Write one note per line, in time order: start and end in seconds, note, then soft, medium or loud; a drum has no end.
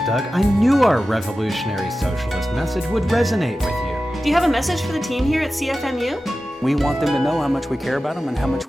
0.00 0.15 C#2 medium
0.00 0.15 C#3 medium
0.00 0.44 F#3 medium
0.00 0.43 A3 medium
0.00 0.14 C#4 medium
0.00 0.44 C#4 medium
0.00 0.46 F#4 medium
0.00 0.17 A5 medium
0.15 0.42 B2 medium
0.15 0.40 C#4 medium
0.15 0.42 G#5 medium
0.43 1.48 F#2 medium
0.43 0.96 F#2 medium
0.43 0.97 C#3 medium
0.43 0.96 F#3 medium
0.43 0.96 A3 medium
0.43 0.97 C#4 medium
0.43 0.99 F#4 medium
0.43 kick medium
0.43 ride soft
0.43 shaker medium
0.56 shaker soft
0.70 1.45 A2 medium
0.70 1.46 F#5 medium
0.70 shaker soft
0.83 shaker soft
0.95 1.23 F#3 soft
0.95 1.23 A3 medium
0.95 1.21 D#4 medium
0.95 ride medium
0.99 1.23 C#4 medium
0.99 1.21 F#4 medium
1.22 1.48 F#3 soft
1.22 1.48 A3 soft
1.22 1.49 C#4 soft
1.22 1.49 F#4 soft
1.22 shaker medium
1.48 1.73 C#2 medium
1.48 1.75 C#3 medium
1.48 2.01 F#3 medium
1.48 2.02 A3 medium
1.48 2.02 C#4 medium
1.48 2.03 F#4 medium
1.48 snare medium
1.48 ride soft
1.52 1.77 A5 medium
1.75 2.01 B2 medium
1.75 2.01 C#4 medium
1.75 2.01 G#5 medium
1.75 ride soft
2.01 3.07 B1 medium
2.01 2.54 B2 medium
2.01 2.52 F#3 medium
2.01 2.54 B3 medium
2.01 2.54 D#4 medium
2.01 2.55 F#4 medium
2.01 kick medium
2.01 ride soft
2.01 shaker medium
2.15 shaker soft
2.28 3.05 B2 medium
2.28 3.09 F#5 medium
2.28 shaker soft
2.42 shaker soft
2.54 3.06 F#3 soft
2.54 3.08 B3 medium
2.54 3.08 D#4 medium
2.54 3.08 F#4 medium
2.54 ride soft
2.80 3.32 B3 medium
2.80 shaker medium
3.07 3.32 F#2 medium
3.07 3.57 D#3 medium
3.07 3.34 F#3 medium
3.07 3.34 B3 medium
3.07 3.34 D#4 medium
3.07 3.33 F#4 medium
3.07 3.58 A5 medium
3.07 snare medium
3.07 ride soft
3.34 3.59 B3 soft
3.34 3.60 D#4 soft
3.34 3.60 F#4 soft
3.59 4.66 B1 medium
3.59 4.13 B2 medium
3.59 4.89 D#3 medium
3.59 4.12 F#3 medium
3.59 4.13 B3 medium
3.59 4.14 D#4 medium
3.59 4.14 F#4 medium
3.59 4.90 B5 medium
3.59 kick medium
3.59 ride soft
3.59 shaker loud
4.13 4.40 F#3 soft
4.13 4.40 B3 medium
4.13 4.41 D#4 medium
4.13 4.39 F#4 medium
4.13 snare soft
4.27 shaker soft
4.31 snare soft
4.40 4.67 B3 soft
4.40 4.67 D#4 soft
4.40 4.67 F#4 soft
4.40 shaker medium
4.66 4.91 F#2 medium
4.66 5.18 F#3 medium
4.66 5.18 B3 medium
4.66 5.20 D#4 medium
4.66 5.20 F#4 medium
4.66 snare medium
4.66 shaker soft
4.84 snare medium
4.92 5.18 B3 medium
5.01 snare medium
5.06 shaker soft
5.19 6.21 E2 medium
5.19 5.70 E3 medium
5.19 5.73 B3 medium
5.19 5.72 E4 medium
5.19 5.72 G#4 medium
5.19 kick medium
5.19 ride soft
5.71 5.98 E3 soft
5.71 5.99 B3 soft
5.71 5.99 E4 soft
5.71 5.97 G#4 medium
5.71 5.99 F#5 medium
5.71 ride soft
5.98 6.25 B3 soft
5.98 6.26 E4 soft
5.98 6.25 G#4 soft
5.98 6.25 F#5 medium
6.25 6.76 E3 medium
6.25 6.78 B3 medium
6.25 6.78 E4 medium
6.25 6.78 G#4 medium
6.25 6.77 C#5 medium
6.25 snare medium
6.25 ride soft
6.52 ride soft
6.77 7.80 B1 medium
6.77 7.30 E3 medium
6.77 7.32 B3 medium
6.77 7.31 E4 medium
6.77 7.32 G#4 medium
6.77 7.05 E5 medium
6.77 kick medium
6.77 ride soft
7.06 8.60 B4 medium
7.06 8.60 G#5 medium
7.31 7.82 E3 soft
7.31 7.83 B3 medium
7.31 7.83 E4 medium
7.31 7.84 G#4 medium
7.31 ride soft
7.83 8.37 E3 medium
7.83 8.38 B3 medium
7.83 8.37 E4 medium
7.83 8.38 G#4 medium
7.83 snare medium
7.83 ride soft
8.10 ride soft
8.36 8.62 B1 medium
8.36 8.62 B2 medium
8.36 8.62 D#3 medium
8.36 8.62 F#3 medium
8.36 8.62 B3 medium
8.36 8.62 C#4 medium
8.36 8.62 F#4 medium
8.36 kick medium
8.36 ride soft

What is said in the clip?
Doug. I knew our revolutionary socialist message would resonate with you. Do you have a message for the team here at CFMU? We want them to know how much we care about them and how much